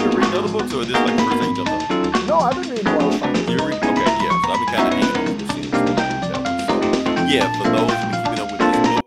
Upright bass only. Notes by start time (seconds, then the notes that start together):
0.11 G#1
0.70 C#2
0.94 muted upright bass stroke
1.07 G#1
1.18 G#1
1.42 G#1
1.66 D#2
1.90 D#2
2.03 D#2
2.62 D2
2.99 D2
3.10 D2
3.35 D2
3.59 C#2
3.83 C#2
3.96 C#2
4.54 F#2
4.79 muted upright bass stroke
4.92 C#2
5.03 C#2
5.26 C#2
5.50 C2
5.74 C2
5.86 C2
6.46 F2
6.69 muted upright bass stroke
6.83 F2
6.93 F2
7.17 F2
7.41 A#1
7.65 A#1
7.77 A#1
8.37 D2
8.61 muted upright bass stroke
8.73 A#1
8.84 A#1